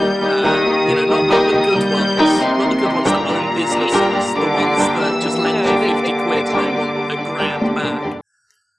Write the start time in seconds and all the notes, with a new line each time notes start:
Already playing: G3 A#3 G4 G6
0.00 G3 D#4
0.22 D#2 G3 D#4 G4 D#5
0.43 D#2 D#3 G3 D#4 A#4 G5 D#6, taiko
0.65 D#2 G3 D#4 G4 D#5
0.88 taiko mid
1.08 D#2 D#3 G3 D#4 G4 D#5 D#6
1.30 D#2 G3 D#4 A#4 G5, taiko
1.52 D#2 G3 D#4 G4 D#5, taiko mid
1.74 D#2 G3 D#4 A#4 G6, taiko mid
1.95 D#2 G3 D#4 G4 D#5
2.18 D#2 G3 D#4 A#4 G5, taiko
2.39 D#2 C3 G3 D#4 G4 D#5 C6
2.62 D#2 G3 D#4 A#4
2.83 D#2 G3 D#4 G4 D#5
3.04 G2 A#2 G3 A#3 D4 G4 A#4 G5 A#5, taiko
3.27 G2 G3 D4 G4 D5
3.70 G2 G3 D4 G4 D5
3.92 G2 G3 D4 A#4 G5, taiko
4.13 G2 G3 D4 G4 D5
4.35 G2 D3 G3 D4 A#4 D6
4.57 G2 G3 D4 G4 D5
4.78 G2 G3 D4 A#4 G5, taiko
4.99 G2 E3 G3 D4 G4 D5 E6
5.21 G2 G3 D4 A#4
5.43 G2 G3 D4 G4 D5
5.64 G2 D3 G3 D4 A#4 G5 D6, taiko
5.86 G2 G3 D4 G4 D5
6.31 G2 G3 D4 G4 D5
6.52 G2 G3 D4 A#4 G5, taiko
6.74 G2 G3 D4 G4 D5
6.95 G2 G3 D4 A#4
7.17 G2 G3 D4 G4 D5
7.38 G2 G3 D4 A#4 G5, taiko
7.59 G2 G3 D4 G4 D5, taiko high
7.81 G2 G3 D4 A#4, taiko low-mid
8.03 G2 G3 D4 G4 D5, taiko low